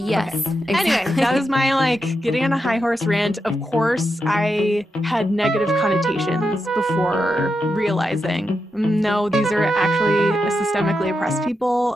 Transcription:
0.09 0.22 E3 medium
0.33 0.40 D#3 medium
0.46 0.59 E3 medium
0.70 0.83 F#3 medium
1.06 1.19 E3 medium
1.31 1.43 F#3 medium
1.55 1.68 C#3 medium
1.79 1.92 D#3 medium
2.03 2.16 E3 medium
2.28 2.35 D#3 medium
2.41 2.53 E3 medium
2.65 2.77 F#3 medium
3.01 3.14 E3 medium
3.25 3.38 F#3 medium
3.49 3.62 C#3 medium
3.73 3.86 D#3 medium
3.97 4.10 E3 medium
4.22 4.29 D#3 medium
4.34 4.47 E3 medium
4.59 4.72 F#3 medium
4.95 5.08 E3 medium
5.20 5.33 F#3 medium
5.43 5.57 C#3 medium
5.43 5.58 E5 loud
5.57 5.67 C#5 medium
5.67 5.80 D#3 medium
5.67 6.02 C#5 loud
5.92 6.05 E3 medium
6.04 6.09 B4 medium
6.16 6.23 D#3 medium
6.16 6.39 F#4 medium
6.29 6.42 E3 medium
6.41 6.52 G#4 medium
6.53 6.66 F#3 medium
6.66 7.14 B4 medium
6.89 7.02 E3 medium
7.13 7.26 F#3 medium
7.13 7.86 A#4 medium
7.38 7.51 C#3 medium
7.62 7.75 D#3 medium
7.87 8.00 E3 medium
8.12 8.18 D#3 medium
8.24 8.37 E3 medium
8.49 8.61 F#3 medium
8.84 8.97 E3 medium
9.08 9.21 F#3 medium
9.33 9.46 C#3 medium
9.33 9.39 C#5 loud
9.44 9.50 B4 loud
9.57 9.70 D#3 medium
9.57 10.32 B4 loud
9.82 9.95 E3 medium
10.06 10.13 D#3 medium
10.19 10.32 E3 medium
10.31 10.83 G#4 medium
10.43 10.56 F#3 medium
10.80 10.93 E3 medium
10.80 11.07 E4 medium
11.05 11.17 F#3 medium
11.05 11.48 D#4 medium
11.29 11.41 C#3 medium

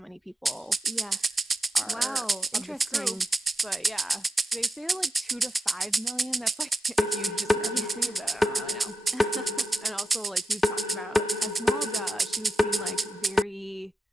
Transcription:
0.46 shaker medium
0.72 shaker medium
0.86 shaker medium
0.98 shaker medium
1.12 shaker soft
1.24 shaker medium
1.38 shaker medium
1.51 shaker medium
1.64 shaker soft
1.76 shaker loud
1.89 shaker soft
2.02 shaker medium
2.16 shaker medium
2.29 shaker medium
2.43 shaker soft
2.55 shaker medium
2.81 shaker medium
2.94 shaker medium
3.07 shaker medium
3.21 shaker soft
3.33 shaker medium
3.47 shaker medium
3.59 shaker medium
3.72 shaker soft
3.85 shaker loud
3.98 shaker soft
4.10 shaker medium
4.25 shaker medium
4.38 shaker medium
4.52 shaker soft
4.63 shaker medium
4.89 shaker medium
5.03 shaker medium
5.16 shaker medium
5.29 shaker soft
5.41 shaker medium
5.55 shaker medium
5.68 shaker medium
5.81 shaker soft
5.94 shaker loud
6.07 shaker soft
6.19 shaker medium
6.33 shaker medium
6.47 shaker medium
6.60 shaker soft
6.72 shaker medium
6.85 shaker medium
6.98 cross-stick medium
6.98 shaker medium
7.12 shaker medium
7.24 shaker medium
7.38 shaker soft
7.50 cross-stick medium
7.50 shaker medium
7.64 shaker medium
7.77 shaker medium
7.90 shaker soft
8.02 shaker loud
8.16 shaker soft
8.28 shaker medium
8.42 cross-stick medium
8.42 shaker medium
8.55 shaker medium
8.69 shaker soft
8.81 shaker medium
9.07 shaker medium
9.20 cross-stick medium
9.20 shaker medium
9.33 shaker medium
9.47 shaker soft
9.59 shaker medium
9.73 shaker medium
9.85 shaker medium
9.98 shaker soft
10.11 shaker loud
10.24 shaker soft
10.37 shaker medium
10.51 shaker medium
10.63 cross-stick medium
10.63 shaker medium
10.78 shaker soft
10.89 shaker medium
11.16 cross-stick medium
11.16 shaker medium
11.29 shaker medium
11.42 shaker medium
11.56 shaker soft
11.68 cross-stick medium
11.68 shaker medium
11.81 shaker medium
11.94 shaker medium
12.07 shaker soft
12.20 shaker loud
12.33 shaker soft
12.45 shaker medium
12.59 cross-stick medium
12.59 shaker medium
12.73 shaker medium
12.86 shaker soft
12.98 shaker medium
13.24 shaker medium
13.38 cross-stick medium
13.38 shaker medium

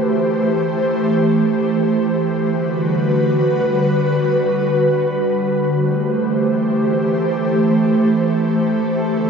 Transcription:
0.00 2.30 E3 medium
0.00 2.30 A3 medium
0.00 2.30 G4 medium
0.00 2.30 C5 loud
2.33 5.64 D3 medium
2.33 5.63 G3 medium
2.33 5.63 F#4 medium
2.33 5.64 B4 medium
5.67 8.97 E3 medium
5.67 9.30 A3 medium
5.67 8.97 G4 medium
5.67 8.97 C5 medium
9.00 9.30 D3 medium
9.00 9.30 F#4 medium
9.00 9.30 B4 medium

